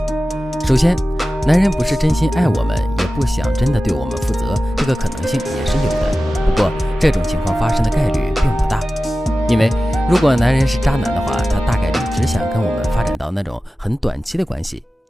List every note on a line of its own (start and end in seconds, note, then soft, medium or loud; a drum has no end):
0.00 0.61 D#1 loud
0.00 0.29 D#3 medium
0.00 0.84 A#3 loud
0.00 0.75 G4 medium
0.00 1.64 D#5 loud
0.08 0.53 D#4 medium
0.08 closed hi-hat medium
0.30 1.19 D#3 medium
0.30 closed hi-hat medium
0.53 1.87 D#4 medium
0.53 closed hi-hat medium
0.60 0.96 D#1 loud
0.60 closed hi-hat medium
0.68 closed hi-hat medium
0.75 2.38 G4 medium
0.75 closed hi-hat medium
0.98 1.41 D#1 loud
0.98 closed hi-hat medium
1.20 2.15 D#3 medium
1.20 snare loud
1.20 clap medium
1.20 closed hi-hat medium
1.43 2.07 D#1 loud
1.43 closed hi-hat medium
1.54 closed hi-hat loud
1.65 3.43 D#5 medium
1.65 closed hi-hat medium
1.72 closed hi-hat medium
1.80 closed hi-hat medium
1.87 4.58 D#4 medium
1.87 open hi-hat medium
2.10 2.34 G#1 loud
2.10 2.99 A#3 loud
2.10 closed hi-hat medium
2.32 2.43 C2 loud
2.32 3.66 G#4 medium
2.32 closed hi-hat medium
2.43 2.54 G#2 loud
2.54 2.76 G#1 loud
2.54 4.33 A#4 medium
2.54 closed hi-hat medium
2.77 3.20 G#1 loud
2.77 closed hi-hat medium
2.99 3.88 A#3 loud
2.99 snare loud
2.99 clap medium
2.99 closed hi-hat medium
3.21 3.43 G#1 loud
3.21 closed hi-hat medium
3.44 4.19 G#1 loud
3.44 5.23 C5 medium
3.44 closed hi-hat medium
3.55 closed hi-hat medium
3.66 4.10 G#4 medium
3.66 closed hi-hat medium
3.89 4.78 A#3 medium
3.89 closed hi-hat medium
3.89 riser medium
4.11 5.45 G#4 medium
4.11 closed hi-hat soft
4.17 closed hi-hat medium
4.22 4.55 G#1 loud
4.22 closed hi-hat medium
4.28 closed hi-hat medium
4.34 6.46 A#4 medium
4.34 closed hi-hat medium
4.56 4.78 G#1 loud
4.56 closed hi-hat medium
4.78 8.00 A#3 medium
4.78 snare loud
4.78 clap medium
4.78 closed hi-hat medium
4.84 closed hi-hat medium
4.89 closed hi-hat medium
4.95 closed hi-hat soft
5.01 closed hi-hat medium
5.06 closed hi-hat medium
5.12 closed hi-hat medium
5.17 closed hi-hat medium
5.23 7.21 C5 loud
5.23 closed hi-hat soft
5.29 closed hi-hat medium
5.34 closed hi-hat medium
5.40 closed hi-hat medium
5.45 6.19 G#4 medium
5.45 open hi-hat medium
5.68 6.00 D#1 loud
5.68 9.22 D#3 medium
5.68 6.57 D#3 loud
5.68 9.22 D#4 medium
5.68 9.23 G4 medium
5.68 13.15 A#4 medium
5.68 6.31 D#5 loud
5.68 closed hi-hat medium
5.68 downlifter medium
5.90 7.24 D#4 medium
5.90 closed hi-hat medium
6.01 6.12 D#1 loud
6.13 6.34 D#2 loud
6.13 7.91 G4 medium
6.13 closed hi-hat medium
6.35 6.78 D#1 loud
6.35 6.56 G5 medium
6.35 closed hi-hat medium
6.57 7.45 D#3 medium
6.57 snare loud
6.57 clap medium
6.57 closed hi-hat medium
6.80 7.01 D#1 loud
6.80 closed hi-hat loud
7.02 7.77 D#1 loud
7.02 8.81 D#5 loud
7.02 closed hi-hat medium
7.13 closed hi-hat medium
7.24 7.69 D#4 medium
7.24 closed hi-hat medium
7.47 8.35 D#3 loud
7.47 7.89 F5 loud
7.47 closed hi-hat medium
7.69 9.04 D#4 medium
7.69 closed hi-hat medium
7.77 8.13 D#1 loud
7.77 closed hi-hat medium
7.84 closed hi-hat medium
7.92 9.54 G4 medium
7.92 8.34 D#5 medium
7.92 closed hi-hat medium
8.14 8.57 D#1 loud
8.14 closed hi-hat medium
8.36 9.31 D#3 loud
8.36 8.79 G5 medium
8.36 snare loud
8.36 clap medium
8.36 closed hi-hat medium
8.59 9.23 D#1 loud
8.59 closed hi-hat medium
8.70 closed hi-hat loud
8.81 10.59 D#5 loud
8.81 closed hi-hat medium
8.89 closed hi-hat medium
8.96 closed hi-hat medium
9.03 11.74 D#4 medium
9.03 open hi-hat medium
9.26 9.50 G#1 loud
9.26 12.81 G#3 medium
9.26 10.15 A#3 loud
9.26 13.15 D#4 medium
9.26 12.81 C5 medium
9.26 9.89 D#5 loud
9.26 closed hi-hat medium
9.48 9.59 C2 loud
9.48 10.82 G#4 medium
9.48 closed hi-hat medium
9.60 9.70 G#2 loud
9.71 9.92 G#1 loud
9.71 11.50 A#4 medium
9.71 closed hi-hat medium
9.93 10.36 G#1 loud
9.93 10.15 G5 medium
9.93 closed hi-hat medium
10.16 11.05 A#3 loud
10.16 snare loud
10.16 clap medium
10.16 closed hi-hat medium
10.38 10.60 G#1 loud
10.38 closed hi-hat loud
10.60 11.36 G#1 loud
10.60 12.39 C5 medium
10.60 closed hi-hat medium
10.72 closed hi-hat medium
10.83 11.26 G#4 medium
10.83 closed hi-hat medium
11.05 11.94 A#3 loud
11.05 11.47 F5 loud
11.05 closed hi-hat medium
11.27 12.61 G#4 medium
11.27 closed hi-hat soft
11.33 closed hi-hat medium
11.39 11.71 G#1 loud
11.39 closed hi-hat medium
11.44 closed hi-hat medium
11.50 13.15 A#4 loud
11.50 11.92 D#5 medium
11.50 closed hi-hat medium
11.72 11.96 G#1 loud
11.72 closed hi-hat medium
11.95 12.07 C3 loud
11.95 13.15 A#3 medium
11.95 12.37 G5 medium
11.95 snare loud
11.95 clap loud
11.95 closed hi-hat medium
12.00 closed hi-hat medium
12.06 12.17 G#1 loud
12.06 closed hi-hat medium
12.12 closed hi-hat soft
12.17 12.39 D#2 loud
12.17 closed hi-hat medium
12.23 closed hi-hat medium
12.28 closed hi-hat medium
12.34 closed hi-hat medium
12.40 13.15 C5 loud
12.40 12.61 F5 medium
12.62 13.15 G#4 medium
12.62 12.83 D#5 medium
12.84 13.15 D#1 loud
12.84 13.15 D#3 loud
12.84 13.15 D#3 medium
12.84 13.15 G4 medium
12.84 13.15 D#5 loud
12.84 closed hi-hat medium
13.07 13.15 D#4 medium
13.07 closed hi-hat medium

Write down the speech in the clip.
首先，男人不是真心爱我们，也不想真的对我们负责，这个可能性也是有的。不过这种情况发生的概率并不大，因为如果男人是渣男的话，他大概率只想跟我们发展到那种很短期的关系。